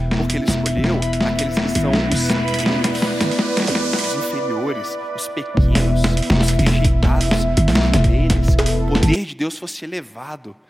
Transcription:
Already playing: E1 B3 E4 B4 E5, riser
0.11 snare
0.30 closed hi-hat
0.48 E1, snare
0.66 closed hi-hat
0.77 E1
0.84 snare
1.02 closed hi-hat
1.13 closed hi-hat
1.21 snare
1.39 closed hi-hat
1.57 snare
1.75 G1, closed hi-hat
1.86 B1
1.93 snare
2.12 E1, closed hi-hat
2.30 snare
2.48 closed hi-hat
2.54 closed hi-hat
2.59 closed hi-hat
2.66 D5, snare
2.84 snare, closed hi-hat
2.95 open hi-hat
3.02 snare
3.21 G1, snare, closed hi-hat
3.31 open hi-hat
3.39 snare
3.57 snare, closed hi-hat
3.60 snare
3.62 snare
3.65 E2, snare, open hi-hat
3.75 snare
3.93 B1, snare
3.99 closed hi-hat
4.04 closed hi-hat
5.57 E1 B3 E4 E5, kick
5.75 snare, open hi-hat
6.04 snare
6.17 closed hi-hat
6.22 open hi-hat
6.30 E1, snare
6.41 snare
6.48 closed hi-hat
6.59 E1, closed hi-hat
6.66 snare, open hi-hat
6.85 kick, closed hi-hat
7.03 kick, snare
7.21 open hi-hat
7.31 snare
7.57 G1, closed hi-hat
7.68 B1, snare, open hi-hat
7.75 snare
7.94 E1, snare, closed hi-hat
8.04 kick, closed hi-hat
8.30 kick, snare, closed hi-hat
8.48 A4, kick
8.59 snare
8.66 open hi-hat
8.95 snare
9.03 G1, closed hi-hat

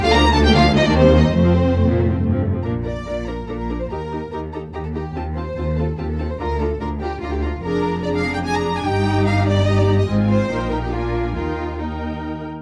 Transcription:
0.03 D2 D3 A#3 F4 F5
0.13 F3 D4 A#4 A#5
0.25 D3 A#3
0.34 F3 D4 A4 A5
0.45 D3 A#3 G4 G5
0.56 F3 D4 F4 F5
0.67 D3 A#3
0.77 F3 D4 D#4 D#5
0.87 D#2 D#3 A#3 D4 D5
0.98 G3 C4 C5
1.10 D#3 A#3
1.19 G3 C4 D#4 D#5
1.30 F1 F2 A3 C4 C5
1.44 F3 C4
1.54 A3
1.65 F3 C4
1.75 F2 A3
1.87 A#2 F3 C4
1.99 A3
2.09 A2 F3 C4
2.19 G2 A3
2.32 F3 C4
2.43 A3
2.53 F3 C4
2.63 A#1 A#2 D4 A#4 A#5
2.84 D4 A#4 D5 A#5
3.06 A#1 A#2 D4 A#4 A#5
3.26 D4 A#4 A#5
3.47 A#1 A#2 D4 A4 A#4 A#5
3.59 A#4
3.69 D4 A#4 A#5
3.80 C5
3.90 D#2 D#4 G4 A#4 A#5
4.11 D#4 G4 A#5
4.31 D#2 D#4 G4 A#4 A#5
4.53 D#4 G4 A4 A#5
4.73 D#2 D#4 G4 A#5
4.84 A4
4.94 D#4 G4 A#5
5.15 D#2 C4 F4 A5
5.36 C4 F4 C5 A5
5.57 D#2 C4 F4 A5
5.78 C4 F4 A4 A5
5.98 D#2 C4 F4 G4 A5
6.10 A4
6.19 C4 F4 A5
6.30 C5
6.40 D2 D4 F4 A#4 A#5
6.60 D4 F4 A4 A#5
6.81 D2 D4 F4 A#4 A#5
7.00 D4 F4 G4 A#5
7.21 D2 D4 F4 A#5
7.32 G4
7.42 D4 F4 A#5
7.63 F1 F2 D4 G#4 A#4 A#5
8.04 D4 G#4 D5 A#5
8.15 F5
8.34 G5
8.45 D4 G#4 G#5 A#5
8.55 A#5
8.76 G#5
8.85 G1 G2 D#4 G4 G5 A#5
9.27 F5
9.46 D5
9.68 D#4 G4 D#5 A#5
9.78 D5
9.99 D#5
10.09 G#1 G#2 C4 F4 G#5
10.30 C5
10.51 A#1 A#2 D#4 A#4 G5
10.71 A#4
10.82 G4
10.92 D4 F4 A#4 G#5
11.36 D#2 D#4 F4 A#4 G5
11.80 D#4 A#4 G5

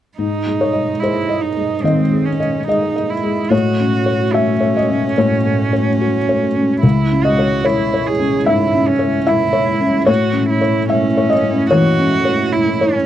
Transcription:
0.18 G#2 G#3 D#4 D#5
0.46 G#3
0.61 C#5
0.73 D#5
1.00 E4 G#4 C5
1.29 D#5
1.41 D#4
1.57 G#3
1.83 D#3 C4 D#5
2.11 G#3
2.25 C#4
2.40 D#5
2.68 D#4 G#4 D#5
2.96 D#5
3.10 E4
3.23 G#3
3.50 A2 A3 F#4 C#5
3.80 C#4
4.06 C#5
4.33 C#4 F#4 E5
4.61 C#5
4.77 D#5
4.90 C#4
5.18 A2 C#5
5.45 A3
5.73 C#5
6.01 F#4
6.29 C#5
6.56 C#4
6.81 C#2 G#3 E4 C#5
7.11 C#4
7.24 F#4 D#5
7.39 C#5
7.65 E4 C#5
7.94 C#5
8.07 G#4
8.20 C#4
8.46 G#2 E4 E5
8.74 C#4
8.88 C#4
8.99 C#5
9.27 E4 E5
9.53 C#5
9.81 C#4
10.06 A2 A3 E4 F#4 C#5
10.33 C#4
10.50 E4
10.61 C#5
10.89 C#4 E4 E5
11.17 C#5
11.30 D#5
11.44 C#4
11.71 E3 F#4 C#5
11.99 C#4
12.25 C#5
12.52 E4
12.81 C#5
12.94 C#4

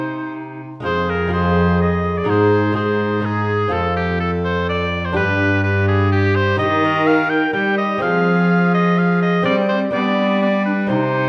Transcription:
Already playing: C3 D#4 C5
0.80 F2 G#3 F4 G#4
0.84 F2 G#4 C5
1.09 A#4
1.27 G#3 F4 G#4
1.33 G#4 C5
1.82 D#5
2.18 D5
2.24 G#2 G#3 D#4 G#4
2.28 G#2 G#4 C5
2.72 G#3 D#4 G#4
2.76 G#4 C5
3.20 G#3 D#4 G#4
3.24 G#4
3.68 F2 C4 F4 A4
3.73 A4
3.96 G4
4.20 A4
4.45 C5
4.69 D5
5.05 C5
5.13 G2 D4 G4 B4
5.64 G4 B4
5.88 G#4
6.12 G4
6.36 C5
6.57 D#3 D#4 G4 D#5
6.84 A#4
7.07 A#4 F5
7.30 G5
7.53 G3 G4 G5
7.78 D#5
7.98 F3 G#3 C4 C5
8.02 F3 G#4 F5
8.74 D#5
8.97 G#4 F5
9.22 D#5
9.42 G3 C4 C5 D5
9.69 C5
9.90 G3 B3 D4 B4 D5
10.42 B3 D5
10.65 D4 B4
10.87 C3 D#4 C5

